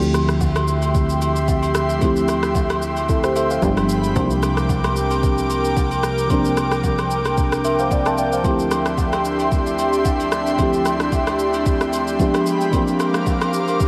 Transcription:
Already playing: analog synth bass D2, fm electric piano F3 A3 C4 E4 G4, analog synth pad G4 E5 G5 C6
0.02 shaker
0.14 cross-stick, high agogo, shaker
0.29 cross-stick, shaker
0.41 kick, low woodblock, shaker
0.56 cross-stick, high agogo, shaker
0.68 shaker
0.82 high agogo, shaker
0.95 kick, shaker
1.09 shaker
1.22 high agogo, shaker
1.36 shaker
1.48 kick, low woodblock, shaker
1.63 high agogo, shaker
1.75 cross-stick, shaker
1.89 shaker
1.99 fm electric piano F3 A3 C4, kick, high agogo, shaker
2.04 fm electric piano E4 G4
2.16 shaker
2.28 cross-stick, high agogo, shaker
2.43 cross-stick, shaker
2.55 kick, low woodblock, shaker
2.70 cross-stick, high agogo, shaker
2.82 shaker
2.97 high agogo, shaker
3.09 fm electric piano E4 A4, kick, shaker
3.24 fm electric piano G4 C5, cross-stick, shaker
3.36 fm electric piano A4 E5, high agogo, shaker
3.50 fm electric piano C5 F5, shaker
3.61 analog synth bass G1, fm electric piano F3 G#3 B3 D4 G4, analog synth pad G#3 B5, kick, low woodblock, shaker
3.77 cross-stick, high agogo, shaker
3.89 shaker
4.04 shaker
4.13 analog synth bass C2, fm electric piano F3 A#3 C4, analog synth pad A#4 D6, kick, high agogo, shaker
4.18 fm electric piano D4 G4
4.31 shaker
4.43 cross-stick, high agogo, shaker
4.57 cross-stick, shaker
4.69 kick, low woodblock, shaker
4.84 cross-stick, high agogo, shaker
4.96 shaker
5.11 high agogo, shaker
5.23 kick, shaker
5.38 shaker
5.50 high agogo, shaker
5.65 shaker
5.76 kick, low woodblock, shaker
5.91 high agogo, shaker
6.03 cross-stick, shaker
6.18 shaker
6.28 fm electric piano F3 A#3 C4, kick, high agogo, shaker
6.32 fm electric piano D4 A#4
6.45 shaker
6.57 cross-stick, high agogo, shaker
6.71 cross-stick, shaker
6.84 kick, low woodblock, shaker
6.99 cross-stick, high agogo, shaker
7.11 shaker
7.25 cross-stick, high agogo, shaker
7.38 kick, shaker
7.52 cross-stick, shaker
7.65 fm electric piano A#4 E5, high agogo, shaker
7.79 fm electric piano C5 F5, shaker
7.91 fm electric piano D5 G5, kick, low woodblock, shaker
8.05 fm electric piano E5 A5, cross-stick, high agogo, shaker
8.18 fm electric piano D5 G5, shaker
8.32 fm electric piano C5 F5, shaker
8.42 fm electric piano D2 F3 A3 C4, analog synth pad D4 G4 E5 C6, kick, high agogo, shaker
8.47 fm electric piano E4 G4
8.59 shaker
8.71 cross-stick, high agogo, shaker
8.86 cross-stick, shaker
8.98 kick, low woodblock, shaker
9.13 cross-stick, high agogo, shaker
9.25 shaker
9.39 high agogo, shaker
9.52 kick, shaker
9.67 shaker
9.79 high agogo, shaker
9.93 shaker
10.05 kick, low woodblock, shaker
10.20 high agogo, shaker
10.32 cross-stick, shaker
10.47 shaker
10.56 fm electric piano D2 F3 A3 C4, kick, high agogo, shaker
10.61 fm electric piano E4 G4
10.73 shaker
10.85 cross-stick, high agogo, shaker
11.00 cross-stick, shaker
11.12 kick, low woodblock, shaker
11.27 cross-stick, high agogo, shaker
11.39 shaker
11.53 high agogo, shaker
11.66 kick, shaker
11.81 cross-stick, shaker
11.93 high agogo, shaker
12.08 shaker
12.19 fm electric piano F3 G#3 B3 D4 G4, analog synth pad G#3 G4 B5, kick, low woodblock, shaker
12.34 cross-stick, high agogo, shaker
12.46 shaker
12.61 shaker
12.71 fm electric piano E3 A#3 C4, analog synth pad C4 A#4 F5 D6, kick, high agogo, shaker
12.75 fm electric piano F3 D4 G4
12.88 shaker
13.00 cross-stick, high agogo, shaker
13.14 cross-stick, shaker
13.26 kick, low woodblock, shaker
13.41 cross-stick, high agogo, shaker
13.54 shaker
13.68 high agogo, shaker
13.80 kick, shaker

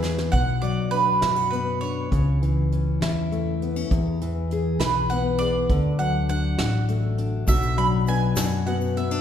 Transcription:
Already playing: upright bass E2, steel-string acoustic guitar E2 E3 B3 G#4, felt piano E4 G#4
0.03 felt piano B3, mandolin G#4, snare
0.18 snare
0.32 upright bass B1, steel-string acoustic guitar B2, mandolin F#5, kick, closed hi-hat
0.62 steel-string acoustic guitar F#3, mandolin D5, closed hi-hat
0.91 steel-string acoustic guitar D4, mandolin B4, closed hi-hat
1.21 upright bass F#2, steel-string acoustic guitar E4, snare, closed hi-hat
1.36 steel-string acoustic guitar F#4
1.51 steel-string acoustic guitar B3, mandolin B4, closed hi-hat
1.81 steel-string acoustic guitar D4, mandolin C#5, closed hi-hat
2.11 upright bass C#2, steel-string acoustic guitar C#3, kick, closed hi-hat
2.42 steel-string acoustic guitar E3, closed hi-hat
2.72 steel-string acoustic guitar C#4, closed hi-hat
3.01 upright bass E2, steel-string acoustic guitar E4, snare, closed hi-hat
3.31 steel-string acoustic guitar A3, closed hi-hat
3.62 steel-string acoustic guitar B3, closed hi-hat
3.76 steel-string acoustic guitar C#4
3.91 steel-string acoustic guitar E2, upright bass E2, kick, closed hi-hat
4.21 steel-string acoustic guitar E3, closed hi-hat
4.51 steel-string acoustic guitar G#4, closed hi-hat
4.79 upright bass B1, steel-string acoustic guitar G#4, mandolin B4, snare, closed hi-hat
5.10 steel-string acoustic guitar B3, mandolin F#5, closed hi-hat
5.39 steel-string acoustic guitar G#4, mandolin D5, closed hi-hat
5.69 upright bass D2, steel-string acoustic guitar D3, kick, closed hi-hat
5.99 steel-string acoustic guitar F#3, mandolin F#5, closed hi-hat
6.29 steel-string acoustic guitar D4, mandolin F#5, closed hi-hat
6.58 upright bass A1, steel-string acoustic guitar F#4, snare, closed hi-hat
6.88 steel-string acoustic guitar A3, closed hi-hat
7.18 steel-string acoustic guitar D4, closed hi-hat
7.47 upright bass B1, steel-string acoustic guitar B2, felt piano F#3 F#4, mandolin E5, kick, closed hi-hat, shaker
7.62 shaker
7.77 steel-string acoustic guitar F#3, felt piano D4, mandolin B5, closed hi-hat
8.07 felt piano B3, steel-string acoustic guitar D4, mandolin G#5, closed hi-hat, shaker
8.36 upright bass F#2, felt piano D4, steel-string acoustic guitar F#4, snare, closed hi-hat, shaker
8.66 steel-string acoustic guitar B3, felt piano F#4, mandolin F#5, closed hi-hat
8.81 shaker
8.97 felt piano B3, steel-string acoustic guitar B3, mandolin E5, closed hi-hat
9.11 steel-string acoustic guitar D4

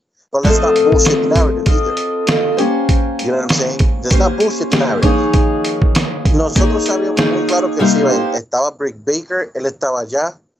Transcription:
0.43 steel-string acoustic guitar F3 A3 C4 F4 A4, kick, closed hi-hat
0.47 steel-string acoustic guitar D#5
0.76 closed hi-hat
0.92 kick
1.05 snare, closed hi-hat
1.36 kick, closed hi-hat
1.66 steel-string acoustic guitar C4 F4 A4 D#5, kick, closed hi-hat
1.97 closed hi-hat
2.27 steel-string acoustic guitar C4 F4 A4 D#5, snare, closed hi-hat
2.57 steel-string acoustic guitar C#4 G4 C5, closed hi-hat
2.61 steel-string acoustic guitar A#3
2.89 kick, closed hi-hat
3.19 closed hi-hat
3.49 snare, closed hi-hat
3.79 kick, closed hi-hat
4.10 steel-string acoustic guitar A#3 C#4 G4 C5, kick, closed hi-hat
4.40 closed hi-hat
4.71 steel-string acoustic guitar A#3 C#4 G4 C5, snare, closed hi-hat
5.02 steel-string acoustic guitar F3 A#3 D#4 G#4 C#5, kick, closed hi-hat
5.07 steel-string acoustic guitar D#3
5.34 kick, closed hi-hat
5.65 closed hi-hat
5.82 kick
5.95 snare, closed hi-hat
6.25 kick, closed hi-hat
6.55 steel-string acoustic guitar A#3 D#4 G#4 C#5, kick, closed hi-hat
6.86 closed hi-hat
7.16 steel-string acoustic guitar A#3 D#4 G#4 C#5, snare, closed hi-hat
7.49 closed hi-hat
7.79 steel-string acoustic guitar C3 G3 A#3 D#4 G4 C5
8.10 steel-string acoustic guitar A#3 D#4 G4 C5

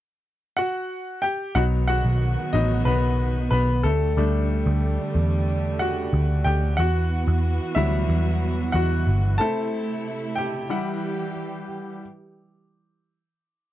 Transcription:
0.57 grand piano F#4 F#5
1.22 grand piano G4 G5
1.55 picked electric bass B1, string section D#3 B3 F#4, grand piano F#3 B3 D#4 F#4 F#5
1.88 grand piano F#4 F#5
2.05 picked electric bass B1
2.53 picked electric bass A1, grand piano F#3 B3 D#4 D#5
2.85 picked electric bass B1, grand piano B3 B4
3.51 picked electric bass B1, grand piano B3 B4
3.83 picked electric bass D2, string section D3 G3 A3, grand piano A3 A4
4.17 picked electric bass D2, grand piano G3 A3 D4
4.66 picked electric bass D2
5.15 picked electric bass E2
5.79 grand piano F#4 F#5
6.13 picked electric bass D2
6.44 picked electric bass D2, grand piano G4 G5
6.77 picked electric bass E2, string section E3 B3 F#4, grand piano F#4 F#5
7.28 picked electric bass E2
7.75 picked electric bass D2, grand piano F#3 G3 E4 E5
8.09 picked electric bass E2
8.72 picked electric bass E2, grand piano F#4 F#5
9.07 picked electric bass G1
9.38 string section C3 A3 E4, grand piano A3 C4 E4 A4 A5
10.36 grand piano G4 G5
10.70 string section E3 G3 G4, grand piano G3 E4 F#5

